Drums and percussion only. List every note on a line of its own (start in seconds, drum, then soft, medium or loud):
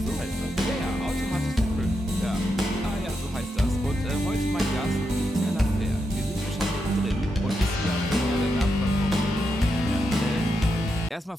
0.06 open hi-hat medium
0.32 open hi-hat medium
0.57 snare loud
0.57 open hi-hat medium
0.82 open hi-hat soft
1.08 open hi-hat medium
1.32 open hi-hat soft
1.57 kick loud
1.57 open hi-hat medium
1.83 open hi-hat soft
2.08 open hi-hat medium
2.33 snare soft
2.33 open hi-hat soft
2.58 snare loud
2.58 open hi-hat medium
2.84 open hi-hat medium
3.09 open hi-hat medium
3.34 open hi-hat medium
3.58 kick loud
3.58 open hi-hat medium
3.84 open hi-hat soft
4.09 open hi-hat medium
4.34 open hi-hat medium
4.59 snare loud
4.59 open hi-hat medium
4.84 open hi-hat medium
5.10 open hi-hat medium
5.35 open hi-hat medium
5.59 kick loud
5.59 open hi-hat medium
5.85 open hi-hat medium
6.10 open hi-hat medium
6.35 snare soft
6.35 open hi-hat medium
6.60 snare loud
6.60 open hi-hat medium
6.85 open hi-hat soft
7.11 kick medium
7.23 kick medium
7.36 kick medium
7.49 snare medium
7.61 kick loud
7.61 crash loud
7.87 open hi-hat medium
8.11 snare loud
8.11 open hi-hat medium
8.36 open hi-hat medium
8.61 kick loud
8.61 open hi-hat medium
8.87 open hi-hat medium
9.11 snare loud
9.11 open hi-hat medium
9.37 open hi-hat medium
9.61 kick loud
9.61 open hi-hat medium
9.87 open hi-hat medium
10.11 snare loud
10.11 open hi-hat medium
10.38 open hi-hat medium
10.62 kick loud
10.62 open hi-hat medium
10.88 open hi-hat soft